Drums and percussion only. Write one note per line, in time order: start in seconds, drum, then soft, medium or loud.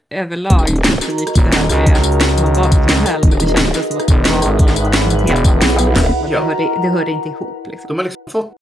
0.50 kick loud
0.50 closed hi-hat loud
0.59 tambourine soft
0.67 closed hi-hat medium
0.67 tambourine medium
0.76 closed hi-hat soft
0.84 snare loud
0.84 closed hi-hat loud
0.93 cross-stick soft
0.93 tambourine soft
1.01 snare soft
1.01 closed hi-hat medium
1.01 tambourine medium
1.10 closed hi-hat soft
1.18 closed hi-hat loud
1.27 cross-stick medium
1.27 closed hi-hat soft
1.27 tambourine soft
1.35 kick loud
1.35 closed hi-hat medium
1.35 tambourine medium
1.52 snare loud
1.52 closed hi-hat loud
1.61 tambourine soft
1.69 cross-stick soft
1.69 open hi-hat medium
1.69 tambourine medium
1.86 kick loud
1.86 closed hi-hat loud
1.95 snare soft
1.95 tambourine soft
2.04 closed hi-hat medium
2.04 tambourine medium
2.12 closed hi-hat soft
2.21 snare loud
2.21 closed hi-hat loud
2.29 cross-stick soft
2.29 tambourine soft
2.38 closed hi-hat medium
2.38 tambourine medium
2.46 closed hi-hat soft
2.55 closed hi-hat loud
2.63 closed hi-hat soft
2.63 tambourine soft
2.72 kick loud
2.72 closed hi-hat medium
2.72 tambourine medium
2.89 snare loud
2.89 closed hi-hat loud
2.97 tambourine soft
3.06 cross-stick soft
3.06 open hi-hat medium
3.06 tambourine medium
3.14 cross-stick soft
3.23 kick loud
3.23 closed hi-hat loud
3.31 tambourine soft
3.40 closed hi-hat medium
3.40 tambourine medium
3.48 closed hi-hat soft
3.57 snare loud
3.57 closed hi-hat medium
3.65 cross-stick soft
3.65 tambourine soft
3.74 snare soft
3.74 closed hi-hat medium
3.74 tambourine medium
3.82 closed hi-hat soft
3.91 closed hi-hat medium
4.00 cross-stick medium
4.00 closed hi-hat soft
4.00 tambourine soft
4.08 kick loud
4.08 closed hi-hat medium
4.08 tambourine medium
4.25 snare loud
4.25 closed hi-hat medium
4.34 tambourine soft
4.42 cross-stick soft
4.42 open hi-hat medium
4.42 tambourine medium
4.59 kick loud
4.59 closed hi-hat medium
4.68 snare soft
4.68 tambourine soft
4.76 closed hi-hat medium
4.76 tambourine medium
4.85 closed hi-hat soft
4.93 snare loud
4.93 closed hi-hat medium
5.02 cross-stick soft
5.02 tambourine soft
5.10 closed hi-hat medium
5.10 tambourine medium
5.19 closed hi-hat soft
5.27 closed hi-hat medium
5.36 closed hi-hat soft
5.36 tambourine soft
5.44 kick loud
5.44 closed hi-hat medium
5.44 tambourine medium
5.61 snare loud
5.61 closed hi-hat medium
5.70 tambourine soft
5.78 cross-stick soft
5.78 open hi-hat medium
5.78 tambourine medium
5.87 cross-stick soft
5.96 snare loud
5.96 floor tom loud
5.96 crash loud